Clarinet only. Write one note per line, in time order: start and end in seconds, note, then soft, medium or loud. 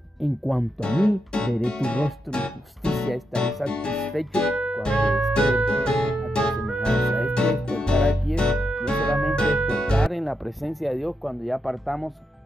4.39 4.84 B4 medium
4.90 5.34 C#5 medium
5.38 5.88 B4 medium
5.87 6.36 A4 medium
6.37 6.70 G#4 medium
6.69 7.69 B4 medium
8.38 8.89 B4 medium
8.87 9.37 C#5 loud
9.38 9.92 B4 medium
9.90 10.06 A4 medium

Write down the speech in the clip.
En cuanto a mí, veré tu rostro en justicia, estaré satisfecho cuando despierte a tu semejanza. Este despertar aquí es no solamente despertar en la presencia de Dios cuando ya partamos